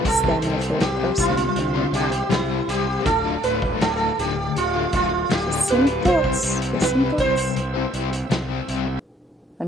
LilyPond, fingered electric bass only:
\new Staff \with { instrumentName = "Fingered electric bass" } { \clef bass \time 4/4 \key c \mixolydian \tempo 4 = 80 c,8 c,8 c,8 c,8 c,8 c,8 c,8 c,8 | d,,8 d,,8 d,,8 d,,8 d,,8 d,,8 d,,8 d,,8 | c,8 c,8 c,8 c,8 c,8 c,8 c,8 c,8 | }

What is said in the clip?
stamina filled person and you're not? Just some thoughts. Just some thoughts. Let